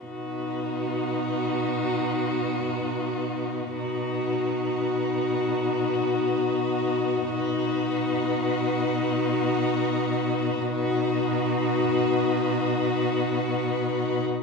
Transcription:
0.02 3.71 B2 soft
0.02 3.70 D#4 soft
0.02 3.70 F#4 soft
0.02 3.71 B4 soft
3.74 7.26 B2 soft
3.74 7.26 D#4 soft
3.74 7.26 F#4 soft
3.74 7.26 B4 soft
7.29 10.63 B2 soft
7.29 10.63 D#4 soft
7.29 10.63 F#4 soft
7.29 10.63 B4 soft
10.67 14.23 B2 soft
10.67 14.23 D#4 soft
10.67 14.24 F#4 soft
10.67 14.23 B4 soft

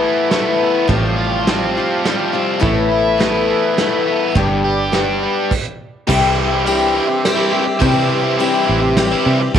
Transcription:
0.00 0.62 A2 medium
0.00 0.30 E3 medium
0.00 0.89 E3 medium
0.00 0.32 A3 medium
0.00 0.32 B3 medium
0.00 0.58 B3 medium
0.00 0.32 E4 medium
0.00 0.89 E4 medium
0.00 0.86 A4 medium
0.00 0.86 E5 medium
0.00 0.87 B5 medium
0.30 0.89 E3 medium
0.30 2.02 A3 medium
0.30 0.89 A3 medium
0.30 0.89 B3 medium
0.30 0.89 E4 medium
0.30 snare medium
0.30 closed hi-hat medium
0.59 0.89 B3 medium
0.88 1.79 A1 medium
0.88 1.46 A2 medium
0.88 2.33 A2 medium
0.88 1.46 F3 medium
0.88 1.47 G3 medium
0.88 1.47 C4 medium
0.88 1.47 F4 medium
0.88 2.61 G4 medium
0.88 2.61 F5 medium
0.88 2.61 A5 medium
0.88 kick loud
0.88 closed hi-hat medium
1.16 2.62 F4 medium
1.47 1.76 F3 medium
1.47 1.76 G3 medium
1.47 2.31 C4 medium
1.47 1.76 C4 medium
1.47 1.76 F4 medium
1.47 snare medium
1.47 closed hi-hat medium
1.76 2.63 F3 medium
1.76 2.05 G3 soft
1.76 2.06 C4 soft
1.76 2.05 F4 soft
2.03 2.34 F3 medium
2.03 2.62 G3 medium
2.03 2.34 G3 medium
2.03 snare medium
2.03 closed hi-hat medium
2.07 2.33 C4 medium
2.07 2.32 F4 medium
2.33 2.61 G3 soft
2.33 2.62 C4 medium
2.33 2.60 C4 soft
2.33 2.61 F4 medium
2.60 3.52 A1 medium
2.60 3.19 A2 medium
2.60 4.07 A2 medium
2.60 3.16 E3 medium
2.60 3.18 A3 medium
2.60 3.19 B3 medium
2.60 3.20 E4 medium
2.60 4.34 A4 medium
2.60 4.34 E5 medium
2.60 5.48 B5 medium
2.60 kick loud
2.60 closed hi-hat medium
2.92 4.36 E4 medium
3.18 3.76 E3 medium
3.18 3.77 A3 medium
3.18 4.05 B3 medium
3.18 3.78 B3 medium
3.18 3.79 E4 medium
3.18 snare medium
3.18 closed hi-hat medium
3.50 4.36 E3 medium
3.77 4.36 E3 medium
3.77 4.36 A3 medium
3.77 4.35 B3 medium
3.77 4.36 E4 medium
3.77 snare medium
3.77 closed hi-hat medium
4.07 4.36 B3 medium
4.35 5.25 G1 loud
4.35 5.51 G2 medium
4.35 4.93 G2 medium
4.35 4.94 D3 medium
4.35 4.91 G3 medium
4.35 4.91 B3 medium
4.35 4.92 D4 medium
4.35 4.93 G4 medium
4.35 5.51 G4 medium
4.35 5.51 D5 medium
4.35 kick loud
4.35 closed hi-hat medium
4.65 5.52 G4 medium
4.92 5.51 G3 medium
4.92 5.51 B3 medium
4.92 5.52 D4 medium
4.92 5.52 G4 medium
4.92 snare medium
4.92 closed hi-hat medium
5.23 5.52 G3 medium
5.51 kick medium
5.51 crash medium
6.07 6.99 C2 medium
6.07 6.66 C3 medium
6.07 6.65 C3 medium
6.07 6.65 E3 medium
6.07 6.53 G3 medium
6.07 6.65 G3 medium
6.07 6.52 C4 loud
6.07 6.66 C4 medium
6.07 6.51 E4 medium
6.07 6.66 G4 medium
6.07 9.51 G4 medium
6.07 9.52 E5 medium
6.07 9.51 C6 medium
6.07 kick loud
6.07 crash loud
6.51 6.65 G3 soft
6.51 6.65 C4 medium
6.51 6.66 E4 medium
6.65 7.24 C3 medium
6.65 6.93 E3 medium
6.65 7.24 E3 medium
6.65 6.94 G3 loud
6.65 7.25 G3 medium
6.65 6.95 C4 medium
6.65 7.25 C4 medium
6.65 6.96 E4 medium
6.65 7.25 G4 medium
6.65 ride medium
6.94 7.08 E3 medium
6.94 7.07 G3 medium
6.94 7.07 C4 medium
6.94 7.07 E4 medium
7.08 muted overdriven electric guitar stroke soft
7.25 7.54 E3 medium
7.25 7.53 G3 medium
7.25 7.53 C4 medium
7.25 7.51 G4 medium
7.25 snare medium
7.25 ride medium
7.36 7.50 G3 medium
7.36 7.50 C4 medium
7.36 7.52 E4 medium
7.50 7.65 E3 medium
7.50 7.65 G3 medium
7.50 7.65 C4 medium
7.50 7.64 E4 medium
7.50 7.80 G4 soft
7.54 7.80 G3 soft
7.54 7.80 C4 soft
7.65 muted overdriven electric guitar stroke soft
7.79 8.36 C3 medium
7.79 8.39 C3 medium
7.79 8.49 C3 medium
7.79 8.37 E3 medium
7.79 8.38 E3 medium
7.79 8.38 G3 medium
7.79 8.25 G3 loud
7.79 8.39 C4 medium
7.79 8.24 C4 loud
7.79 8.23 E4 loud
7.79 8.40 G4 medium
7.79 kick loud
7.79 ride medium
8.24 8.38 G3 medium
8.24 8.38 C4 medium
8.24 8.38 E4 medium
8.38 8.96 C3 medium
8.38 8.64 E3 medium
8.38 8.96 E3 medium
8.38 8.65 G3 medium
8.38 8.96 G3 medium
8.38 8.66 C4 medium
8.38 8.96 C4 medium
8.38 8.66 E4 loud
8.38 8.98 G4 medium
8.38 ride medium
8.65 9.14 A1 medium
8.65 8.80 E3 medium
8.65 8.81 G3 medium
8.65 8.80 C4 medium
8.65 8.80 E4 medium
8.81 muted overdriven electric guitar stroke soft
8.97 9.55 E3 medium
8.97 9.55 G3 medium
8.97 9.55 C4 medium
8.97 9.56 G4 medium
8.97 snare medium
8.97 ride medium
9.11 9.25 G3 medium
9.11 9.25 C4 medium
9.11 9.26 E4 medium
9.26 9.48 C3 medium
9.26 9.41 E3 medium
9.26 9.41 G3 medium
9.26 9.40 C4 medium
9.26 9.40 E4 medium
9.41 muted overdriven electric guitar stroke soft
9.54 9.58 D2 medium
9.54 9.58 F#4 medium
9.54 9.58 D5 medium
9.54 9.58 A5 medium
9.54 kick loud
9.54 ride medium

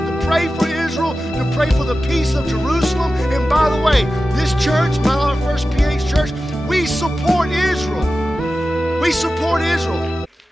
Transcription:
0.00 0.19 E2 medium
0.00 0.20 E3 medium
0.00 2.99 G3 medium
0.00 0.56 B3 medium
0.00 1.70 B3 medium
0.00 0.96 G4 medium
0.00 1.69 B4 medium
0.00 3.89 E5 medium
0.00 3.89 E6 medium
0.21 1.30 E2 medium
0.21 0.96 E3 medium
0.21 0.96 E4 medium
0.21 closed hi-hat soft
0.58 1.32 B3 medium
0.58 1.33 G4 medium
0.58 snare loud
0.58 closed hi-hat medium
0.96 1.69 E3 medium
0.96 2.44 E4 medium
0.96 1.14 D5 medium
0.96 closed hi-hat soft
1.15 1.32 E5 medium
1.33 1.68 B1 medium
1.33 1.70 B3 medium
1.33 3.55 G4 medium
1.33 1.68 G5 medium
1.33 closed hi-hat soft
1.69 2.41 C2 loud
1.69 3.89 C3 medium
1.69 3.91 C4 medium
1.69 2.06 C4 medium
1.69 kick loud
1.69 closed hi-hat loud
2.07 2.79 G3 medium
2.07 3.92 C4 medium
2.07 closed hi-hat medium
2.44 3.52 C2 medium
2.44 3.18 E4 medium
2.44 3.89 E4 medium
2.44 snare soft
2.44 closed hi-hat soft
2.81 3.54 G3 medium
2.81 3.23 F#4 medium
2.81 snare loud
2.81 closed hi-hat medium
3.19 3.91 C4 medium
3.19 4.01 E4 medium
3.19 3.57 B4 loud
3.19 closed hi-hat soft
3.55 3.91 A1 medium
3.55 3.92 G3 medium
3.55 5.03 G4 medium
3.55 3.98 A4 loud
3.55 closed hi-hat soft
3.92 4.64 B1 loud
3.92 6.11 B2 medium
3.92 4.28 B3 medium
3.92 6.14 B4 medium
3.92 8.34 D5 medium
3.92 6.14 D6 medium
3.92 kick loud
3.92 closed hi-hat medium
3.96 5.43 G4 medium
4.29 5.02 G3 medium
4.29 6.15 B3 medium
4.29 closed hi-hat medium
4.66 5.75 B1 medium
4.66 6.11 D4 medium
4.66 5.42 D4 medium
4.66 snare soft
4.66 closed hi-hat soft
5.04 5.76 G3 medium
5.04 5.78 G4 medium
5.04 snare loud
5.04 closed hi-hat medium
5.41 6.13 B3 medium
5.41 6.90 D4 medium
5.41 5.76 F#5 medium
5.41 closed hi-hat soft
5.77 6.14 C2 medium
5.77 6.14 G3 medium
5.77 6.23 G4 medium
5.77 6.13 E5 medium
5.77 kick medium
5.77 closed hi-hat soft
6.14 6.86 D2 medium
6.14 6.88 D3 medium
6.14 6.52 A3 medium
6.14 8.36 A4 medium
6.14 8.36 F#5 medium
6.14 8.36 D6 medium
6.14 kick loud
6.14 closed hi-hat medium
6.52 7.25 A3 medium
6.52 8.46 A3 medium
6.52 closed hi-hat medium
6.89 7.97 D2 medium
6.89 7.62 D3 medium
6.89 7.64 D4 medium
6.89 closed hi-hat soft
7.26 8.00 A3 medium
7.26 8.01 F#4 medium
7.26 8.05 F#4 medium
7.26 snare loud
7.26 closed hi-hat medium
7.64 8.36 D3 soft
7.64 8.46 D4 medium
7.64 closed hi-hat soft
8.01 8.36 D2 medium
8.01 8.37 A3 medium
8.01 8.46 F#4 medium
8.01 8.41 A4 loud
8.01 closed hi-hat soft
8.38 9.08 E2 medium
8.38 10.26 E3 medium
8.38 9.15 B4 loud
8.38 10.26 B4 medium
8.38 10.26 E5 medium
8.38 10.26 E6 medium
8.75 9.48 B3 medium
9.12 10.19 E2 loud
9.12 9.85 E4 medium
9.12 9.53 A4 medium
9.49 10.22 B3 medium
9.49 10.26 G4 medium
9.87 10.26 E4 medium

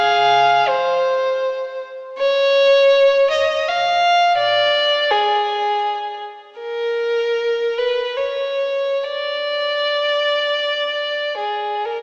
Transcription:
0.00 0.62 G#4 medium
0.00 0.66 F5 medium
0.68 1.82 C5 medium
2.18 3.25 C#5 medium
3.30 3.66 D#5 medium
3.68 4.38 F5 medium
4.38 5.08 D5 medium
5.11 6.21 G#4 medium
6.60 7.75 A#4 medium
7.78 8.19 B4 medium
8.17 9.06 C#5 soft
9.04 11.36 D5 medium
11.37 11.83 G#4 soft
11.85 12.02 A#4 medium

